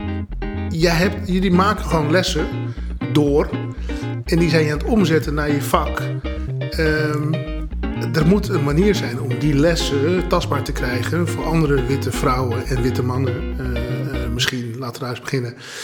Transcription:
0.03 F2 G#3
0.08 D#4 G4
0.20 muted clean electric guitar stroke
0.29 F1, muted clean electric guitar stroke
0.42 G#3 D#4 G4
0.54 F2 G#3 D#4
0.58 G4
0.69 muted clean electric guitar stroke
0.80 F1, muted clean electric guitar stroke
0.93 muted clean electric guitar stroke
1.03 F2 G#3 D#4 G#4
1.16 F2, muted clean electric guitar stroke
1.28 F1, muted clean electric guitar stroke
1.42 muted clean electric guitar stroke
1.52 F2 G#3 D#4 G4
1.67 muted clean electric guitar stroke
1.77 A#1, muted clean electric guitar stroke
1.91 C4 D4 A#4
2.02 A#2 C4 D4 G#4
2.15 muted clean electric guitar stroke
2.27 A#1, muted clean electric guitar stroke
2.39 C4 D4 G#4
2.51 A#2 C4 D4 G#4
2.65 muted clean electric guitar stroke
2.77 A#1, muted clean electric guitar stroke
2.90 muted clean electric guitar stroke
3.01 A#2 C4 D4 A#4
3.14 A#2, muted clean electric guitar stroke
3.27 A#1, muted clean electric guitar stroke
3.40 muted clean electric guitar stroke
3.52 A#2 C4 D4 G#4
3.65 muted clean electric guitar stroke
3.77 A#1, muted clean electric guitar stroke
3.89 C4 D4 A#4
4.01 A#2 C4 D4 G#4
4.14 muted clean electric guitar stroke
4.26 A#1, muted clean electric guitar stroke
4.38 C4 D4 G#4
4.49 A#2 C4 D4 G#4
4.61 muted clean electric guitar stroke
4.75 A#1, muted clean electric guitar stroke
4.87 muted clean electric guitar stroke
4.99 A#2 C4 D4 A#4
5.12 A#2, muted clean electric guitar stroke
5.24 A#1, muted clean electric guitar stroke
5.38 muted clean electric guitar stroke
5.49 A#2 C4 D4 G#4
5.61 muted clean electric guitar stroke
5.74 C2, muted clean electric guitar stroke
5.86 D#4 A#4 D5
5.99 C3 D#4 A#4 D5
6.12 muted clean electric guitar stroke
6.23 C2 D#4 A#4 D5
6.36 C2, muted clean electric guitar stroke
6.48 C3, muted clean electric guitar stroke
6.61 D#4 A#4 D5
6.73 C2, muted clean electric guitar stroke
6.86 D#4 A#4 D5
6.97 C3 D#4 A#4 D5
7.10 C3, muted clean electric guitar stroke
7.22 C3, muted clean electric guitar stroke
7.34 D#4 A#4 D#5
7.46 G#1 D#4 A#4 D#5
7.60 muted clean electric guitar stroke
7.71 A#1, muted clean electric guitar stroke
7.83 A#3 D4 G#4
7.95 A#2 A#3 D4 G#4
8.08 muted clean electric guitar stroke
8.20 A#1 A#3 D4 G#4
8.33 A#1, muted clean electric guitar stroke
8.45 A#2, muted clean electric guitar stroke
8.56 A#3 D4 G#4
8.68 A#1, muted clean electric guitar stroke
8.82 A#3 D4 G#4
8.94 A#2 A#3 D4 G#4
9.07 A#2, muted clean electric guitar stroke
9.19 A#2, muted clean electric guitar stroke
9.31 A#3 D4 A#4
9.43 G1 A#3 D4 A#4
9.55 muted clean electric guitar stroke
9.67 G#1, muted clean electric guitar stroke
9.80 C4 F4 G#4
9.92 G#2 C4 F4 G#4
10.05 muted clean electric guitar stroke
10.17 G#1 C4 F4 G#4
10.29 G#1, muted clean electric guitar stroke
10.43 G#2, muted clean electric guitar stroke
10.54 C4 F4 G#4
10.66 G#1, muted clean electric guitar stroke
10.78 C4 F4 G#4
10.91 G#2 C4 F4 G#4
11.03 G#2, muted clean electric guitar stroke
11.15 G#2, muted clean electric guitar stroke
11.27 C4 F4 A#4
11.39 F1 C4 F4 A#4
11.52 muted clean electric guitar stroke
11.65 G1, muted clean electric guitar stroke
11.78 B3 F4 G#4
11.89 G2 B3 F4 G#4
12.03 muted clean electric guitar stroke
12.13 G1 B3 F4 G#4
12.27 G1, muted clean electric guitar stroke
12.39 G2, muted clean electric guitar stroke
12.51 B3 F4 G#4
12.65 G1, muted clean electric guitar stroke
12.77 B3 F4 G#4
12.89 G2 B3 F4 G#4
13.02 G2, muted clean electric guitar stroke
13.14 G2, muted clean electric guitar stroke
13.27 B3 F4 B4
13.39 B1 B3 F4 B4
13.52 muted clean electric guitar stroke
13.64 C2, muted clean electric guitar stroke
13.76 D#4 A#4 D5
13.89 C3 D#4 A#4 D5
14.03 muted clean electric guitar stroke
14.13 C2 D#4 A#4 D5
14.25 C2, muted clean electric guitar stroke
14.37 C3, muted clean electric guitar stroke

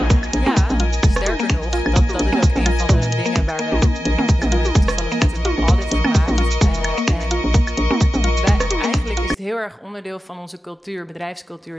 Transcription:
Already playing: A#4 D#5 G#5
0.00 A#1
0.10 A#3, kick, shaker
0.23 claves, shaker
0.33 A#1, closed hi-hat
0.46 A#3, mid tom, high tom
0.57 kick, shaker
0.70 A#1, mid tom, shaker
0.80 F4, closed hi-hat
0.93 shaker
1.03 F1 G#3, kick, claves, shaker
1.16 cross-stick, shaker
1.26 closed hi-hat, high tom
1.39 A#3, shaker
1.50 A#1, finger snap, kick, shaker
1.63 shaker
1.73 F4, closed hi-hat
1.86 A#1, claves
1.96 A#3, kick, shaker
2.09 high tom, shaker
2.19 A#1, closed hi-hat
2.32 A#3, mid tom
2.43 kick, shaker
2.55 A#1, mid tom, shaker
2.66 F4, closed hi-hat, claves
2.79 shaker
2.89 A#2 G#3, kick, high tom, shaker
3.02 shaker
3.12 closed hi-hat
3.25 A#3, shaker
3.36 G#1, finger snap, kick, shaker
3.49 claves, shaker
3.59 A#3, closed hi-hat
3.72 A#1, high tom
3.82 A#3, kick, high tom, shaker
3.95 shaker
4.05 A#1, closed hi-hat
4.18 A#3, mid tom
4.29 kick, shaker
4.42 A#1, mid tom, claves, shaker
4.52 F4, closed hi-hat
4.65 high tom, shaker
4.75 F1 G#3, kick, shaker
4.88 cross-stick, shaker
4.98 closed hi-hat
5.11 A#3, shaker
5.22 A#1, finger snap, kick, claves, shaker
5.35 C#6, shaker
5.45 F4, closed hi-hat, high tom
5.58 A#1
5.68 A#3, kick, shaker
5.81 shaker
5.91 A#1, closed hi-hat
6.04 A#3, mid tom, claves
6.15 kick, shaker
6.28 A#1, mid tom, high tom, shaker
6.38 F4, closed hi-hat
6.51 shaker
6.61 F1 G#3, kick, shaker
6.74 shaker
6.84 closed hi-hat, claves
6.97 A#3, shaker
7.08 A#1, finger snap, kick, high tom, shaker
7.21 shaker
7.31 F4, closed hi-hat
7.44 A#1
7.54 A#3, kick, shaker
7.67 claves, shaker
7.77 A#1, closed hi-hat
7.91 A#3, mid tom, high tom
8.01 kick, shaker
8.14 A#1, mid tom, shaker
8.24 F4, closed hi-hat
8.37 shaker
8.47 F1 G#3, kick, claves, shaker
8.60 cross-stick, shaker
8.71 closed hi-hat, high tom
8.84 A#3, shaker
8.94 A#1, finger snap, kick, shaker
9.07 shaker
9.17 F4, closed hi-hat
9.30 A#1, claves

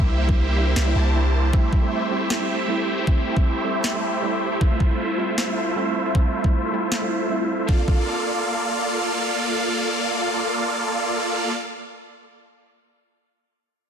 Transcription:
0.00 C2 G3 A#3 D4 E4 G4 C5 E5
0.28 G3 A#3 D4 E4, kick
0.56 G3 A#3 D4 E4
0.76 C2 A#3 E4 G4 C5 E5, snare
0.85 G3 A#3 D4 E4
0.96 C2 A#3 E4 G4 C5 A5
1.14 G3 A#3 D4 E4
1.52 G3 A3 C4 E4 G4 C5 E5, kick
1.73 kick
1.82 G3 A3 C4 E4
2.10 G3 A3 C4 E4
2.30 A3 E4 G4 C5 E5, snare
2.39 G3 A3 C4 E4
2.67 G3 A3 C4 E4
2.98 A3 E4 G4 C5 E5
3.06 G3 A3 C4 E4 G4, kick
3.35 G3 A3 C4 E4, kick
3.64 G3 A3 C4 E4
3.84 A3 E4 G4 C5 E5, snare
3.93 G3 A3 C4 E4
4.22 G3 A3 C4 E4
4.52 A3 E4 G4 C5 E5
4.60 G3 A3 C4 E4 F4 C5 E5, kick
4.80 kick
4.89 G3 A3 C4 E4
5.17 G3 A3 C4 E4
5.38 A3 E4 F4 C5 E5, snare
5.47 G3 A3 C4 E4
5.75 G3 A3 C4 E4
6.06 A3 E4 F4 C5 E5
6.14 G3 A3 C4 E4 F4 C5 E5, kick
6.43 G3 A3 C4 E4, kick
6.72 G3 A3 C4 E4
6.92 A3 E4 F4 C5 E5, snare
7.01 G3 A3 C4 E4
7.29 G3 A3 C4 E4
7.59 A3 E4 F4 C5 E5
7.66 A#3 C4 D4 F4 A4 D5 F5, kick
7.72 F4
7.85 A#3 C4 D4 F4 A4 D5 F5, kick
7.91 F4

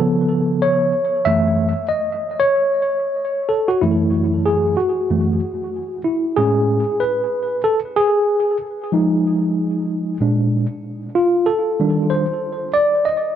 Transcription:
Already playing: A4
0.00 C#3 F3 B3
0.62 C#5
1.25 F#2 E3 A3 E5
1.89 D#5
2.40 C#5
3.49 A4
3.68 F#4
3.81 F#2 E3 A3 E4
4.46 G#4
4.77 F#4
5.10 F#2 E3 A3
6.04 E4
6.36 A2 G#3 C#4 G#4
7.00 B4
7.64 A4
7.96 G#4
8.92 F3 G#3 D#4
10.21 A#2 G#3 D4
11.15 F4
11.46 A4
11.80 D#3 G3 D4
12.10 C5
12.74 D5
13.05 D#5

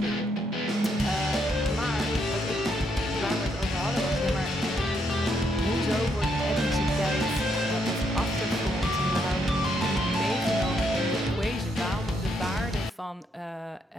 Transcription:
0.04 E3 G#3 B3
0.20 E3 G#3
0.36 E3 G#3
0.53 E3 G#3 B3
0.68 E3 G#3, snare
0.84 E3 G#3, snare
1.00 D2 D3 A3 D4, kick, crash
1.04 F#4
1.17 D2, crash
1.33 D2 D5, snare, crash
1.49 D2 C5, kick, crash
1.66 D2 A4, kick, crash
1.82 D2 A3 D4 F#4, crash
1.86 D3
1.99 D2 D3 A3 D4, snare, crash
2.03 F#4
2.15 A1 A2 E3 A3 C#4 E4 G4, kick, crash
2.32 A1, crash
2.49 A1 G4, crash
2.65 A1, snare, crash
2.69 A4
2.80 A1, kick, crash
2.97 A1 A2 E3 A3, kick, crash
3.01 C#4 E4
3.14 A1 E3 A3 C#4 E4, crash
3.18 A2
3.29 A1, snare, crash
3.46 A1, kick, crash
3.62 F#1 F#3 A3 C#4, kick, crash
3.67 F#4
3.79 F#1, crash
3.96 F#1 D5, snare, crash
4.11 F#1 C5, kick, crash
4.28 F#1 A4, kick, crash
4.45 F#1 A3 C#4 F#4, crash
4.50 F#3
4.62 F#1 F#3 A3 C#4 F#4, snare, crash
4.77 E1 E3 G#3 B3 G4, kick, crash
4.82 E4
4.94 E1, crash
5.10 E1 G4, crash
5.26 E1 E4, snare, crash
5.42 E1, kick, crash
5.58 E1 E3 G#3 B3, kick, crash
5.62 E4
5.75 E1 E3 G#3 B3 E4, crash
5.90 E1, snare, crash
6.07 C#2, kick, crash
6.22 D2 D3 A3 D4 A5, kick, crash
6.27 F#4
6.39 D2 D5, crash
6.56 D2 C5, snare, crash
6.71 D2 A3 D4 F#4 A5, kick, crash
6.75 D3
6.88 D2 D5, kick, crash
7.04 D2 A3 D4 F#4 C5, crash
7.08 D3
7.20 G#1 D3 A3 A5, snare, crash
7.24 D4 F#4
7.36 A1 A2 E3 A3 C#4 C5, kick, crash
7.41 E4
7.53 A1 C5, crash
7.70 A1 A4, crash
7.85 A1 A2 E3 A3 C#4, snare, crash
7.89 E4
8.02 A1, kick, crash
8.18 A1 A2 E3 A3, kick, crash
8.22 C#4 E4
8.35 A1 A2 E3 A3 C#4 E4, crash
8.51 A1, snare, crash
8.67 A1, kick, crash
8.83 F#1 F#3 A3 C#4 D6, kick, crash
8.87 F#4
8.98 F#1, crash
9.15 F#1, snare, crash
9.31 F#1 A3 C#4 F#4, kick, crash
9.36 F#3
9.48 F#1 D6, kick, crash
9.64 F#1 A3 C#4 F#4 C6, crash
9.68 F#3
9.81 F#1 F#3 A3 C#4 A5, snare, crash
9.85 F#4
9.96 A1 A2 E3 A3 C#4 C6, kick, crash
10.00 E4
10.14 A1 A5, crash
10.29 A1 G5, crash
10.45 A1 A2 E3 A3 C#4 E5, snare, crash
10.50 E4
10.62 A1 G5, kick, crash
10.78 A1 A2 E3 A3 C#4 E5, kick, crash
10.83 E4
10.94 A1 E3 A3 C#4 E4 C5, crash
10.99 A2
11.12 A1 A4, snare
11.27 A1, floor tom
11.31 A4
11.43 A1 A2 E3 A3, kick, open hi-hat
11.60 A1 A2 E3, open hi-hat
11.75 A1 A2 E3 A3, snare, open hi-hat
11.92 A1 A2 E3, kick, open hi-hat
12.08 A1 A2 E3, kick, open hi-hat
12.25 A2 E3 A3, kick, open hi-hat
12.41 F#2 A2 E3, snare, open hi-hat
12.57 A2 E3, kick, open hi-hat
12.73 A1 A2 E3 A3, kick, open hi-hat

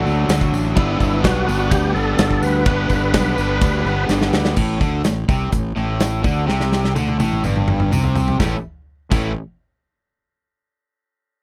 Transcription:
Already playing: D3 D4 F#4 A4
0.04 D2 F#3 A3 D4, tambourine
0.28 D2 D3 F#3 A3 D4, snare, ride bell, tambourine
0.41 kick
0.52 A1, tambourine
0.75 G1 G2 D3 G3 B3 D4 E4 B4, kick, ride bell, tambourine
1.00 G1 E4, kick, tambourine
1.23 B1 D3 G3 B3 D4 F#4, kick, snare, ride bell, tambourine
1.46 G1 G3 B3 D4 B4, tambourine
1.71 D2 G4, kick, ride bell, tambourine
1.93 G1 G3 B3 D4 A4, tambourine
2.18 G1 G2 D3 G3 B3 D4, snare, ride bell, tambourine
2.31 kick
2.42 D2 B4, tambourine
2.65 G1 G2 D3 G3 B3 D4 B4, kick, ride bell, tambourine
2.89 G1, kick, tambourine
3.13 B1 D3 G3 B3 D4, kick, snare, ride bell, tambourine
3.36 G1 G3 B3 D4 B4, tambourine
3.61 D2, kick, ride bell, tambourine
3.85 G1 G3 B3 D4, tambourine
4.09 G1 G2 D3 G3 B3 D4, snare, tambourine
4.21 snare
4.33 D2, snare, tambourine
4.45 snare
4.56 A1 A2, kick, crash
4.80 D2 D3, kick, tambourine
5.04 A1 A2, snare, closed hi-hat, tambourine
5.28 C2 C3, kick, tambourine
5.52 A1 A2, kick, closed hi-hat, tambourine
5.76 A1 A2, tambourine
6.00 snare, closed hi-hat, tambourine
6.24 D2 D3, kick, tambourine
6.47 C2 C3, snare
6.60 snare
6.72 snare, tambourine
6.84 snare
6.95 D2 D3, high tom, tambourine
7.08 high tom
7.19 A1 A2, high tom, tambourine
7.32 mid tom
7.43 G1 G2, mid tom, tambourine
7.56 mid tom
7.68 mid tom
7.80 mid tom
7.91 C2 C3, mid tom, tambourine
8.04 floor tom
8.15 floor tom, tambourine
8.28 floor tom
8.39 A1 A2 E3 A3 C#4 E4, kick, snare, tambourine
9.10 A1 A2 E3 A3 C#4 E4, kick, crash, tambourine

